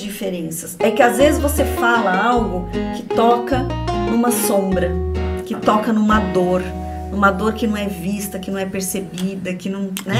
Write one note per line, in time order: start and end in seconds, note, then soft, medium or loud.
0.81 1.01 G#4 medium
1.01 1.21 F#4 medium
1.19 1.71 D#2 medium
1.19 1.39 F4 medium
1.39 1.58 D#4 medium
1.57 1.78 A#3 medium
1.57 1.78 C#4 soft
1.57 1.79 D#4 soft
1.57 1.77 F#4 medium
1.57 1.79 F#4 medium
1.77 1.94 F4 medium
1.94 2.17 A#3 medium
1.94 2.17 C#4 soft
1.94 2.17 D#4 soft
1.94 2.17 F#4 medium
1.94 2.18 F#4 medium
2.14 2.32 A#4 medium
2.32 2.93 G#4 medium
2.37 2.87 G#1 medium
2.73 2.94 G#3 medium
2.73 2.94 B3 medium
2.73 2.95 D#4 medium
2.73 2.95 G#4 medium
3.11 3.33 G#3 medium
3.11 3.34 B3 soft
3.11 3.33 D#4 soft
3.11 3.33 G#4 medium
3.11 3.34 G#4 medium
3.31 3.49 F#4 medium
3.49 4.03 A#1 medium
3.49 3.70 F4 medium
3.70 3.87 D#4 medium
3.87 4.10 F4 medium
3.92 4.12 G#3 medium
3.92 4.12 A#3 medium
3.92 4.13 D4 medium
3.92 4.13 F4 medium
4.07 4.27 A#4 medium
4.27 4.52 G#3 soft
4.27 4.36 G#4 medium
4.32 4.53 A#3 soft
4.32 4.53 D4 soft
4.32 4.53 F4 medium
4.39 4.43 A#4 medium
4.43 4.69 G#4 medium
4.72 5.31 D#2 medium
4.72 5.83 F#4 medium
5.15 5.38 F#3 medium
5.15 5.39 A#3 medium
5.15 5.39 D#4 soft
5.15 5.39 F#4 medium
5.62 5.87 F#3 medium
5.62 5.88 A#3 soft
5.62 5.87 D#4 soft
5.62 5.88 F#4 medium
6.08 9.18 D#2 medium
6.08 9.14 F#3 soft
6.08 9.16 A#3 soft
6.08 9.18 D#4 medium
6.12 9.18 D#4 soft
6.12 9.20 F#4 medium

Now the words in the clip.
diferenças. É que às vezes você fala algo que toca numa sombra que toca numa dor, numa dor que não é vista, que não é percebida, que não. Né?